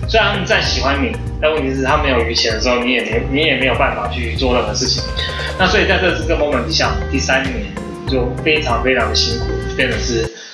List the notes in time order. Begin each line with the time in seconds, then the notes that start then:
Already playing: A#1 D#3 A#3 C4 G4
0.03 C5 D#5, kick, shaker
0.21 C2
0.33 D#3 A#3 C4 G4 G#4 C5, cross-stick, shaker
0.52 D2 G4 A#4, shaker
0.62 D#2 A#3 D4 D#4 G4 A#4, kick, cross-stick, riser, shaker
0.67 G4
0.95 G#4 C5, shaker
1.13 A#1, cross-stick, shaker
1.27 kick, shaker
1.45 A#4 D5
1.57 D2 A#4 D5, cross-stick, shaker
1.76 shaker
1.88 D#2, kick, shaker
2.06 G#4 C5
2.19 shaker
2.38 G4 A#4, shaker
2.50 F4 A#4 D5, kick, shaker
2.68 D4 A#4
2.81 F4 G#4 C5, cross-stick, shaker
2.99 A#3 G4, shaker
3.10 C2 D#3 A#3 C4 G4 A#4, kick, cross-stick, shaker
3.15 G4
3.42 G#4 C5, shaker
3.61 A#1, cross-stick, shaker
3.74 kick, shaker
3.92 C5 D#5
4.05 D#2 C5 D#5, cross-stick, shaker
4.23 shaker
4.36 kick, shaker
4.54 G#4 C5
4.67 C2, shaker
4.85 C2 G4 A#4, shaker
4.98 C5 D#5, kick, snare, shaker
5.08 snare
5.16 D#2 F5, snare
5.29 D2 G4 G#4 C5 D#5, snare, shaker
5.39 snare
5.47 D#4 G4 A#4 C5, snare, shaker
5.57 D#2 A#3 D4 D#4 G4 A#4, kick, cross-stick, shaker
5.62 F#4
5.69 G4
5.90 G#4 A#4 C5, high conga, shaker
6.09 A#1, cross-stick, shaker
6.22 kick, low conga, shaker
6.40 A#4 D5
6.52 D2 A#4 D5, cross-stick, open hi-hat, low conga, shaker
6.71 shaker
6.84 D#2 G4, kick, low conga, shaker
7.02 G#4 C5
7.13 D#3 A#3 D4 G4, high conga, shaker
7.32 G4 A#4, high conga, shaker
7.45 A#4 D5, kick, clap, high conga, shaker
7.77 F4 G#4 C5, cross-stick, open hi-hat, high conga, low conga, shaker
7.94 shaker
8.05 C2 D#3 A#3 C4 D#4 G4 A#4, kick, cross-stick, shaker
8.10 G4
8.37 G4 G#4 C5, high conga, shaker
8.56 A#1, cross-stick, shaker
8.69 kick, low conga, shaker
8.87 C5 D#5
9.00 D#2 C5 D#5, open hi-hat, low conga, shaker
9.18 shaker
9.31 A#1, kick, low conga, shaker
9.49 G#4 C5
9.62 high conga, shaker
9.79 A#1 G4 A#4, high conga, shaker
9.92 C5 D#5, kick, clap, high conga, shaker
10.11 C2
10.24 C5, cross-stick, open hi-hat, shaker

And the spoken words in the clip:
虽然他们再喜欢你，但问题是，他没有余钱的时候，你也没你也没有办法去做任何事情。那所以在这这个 moment 底下，第三年就非常非常的辛苦，变成是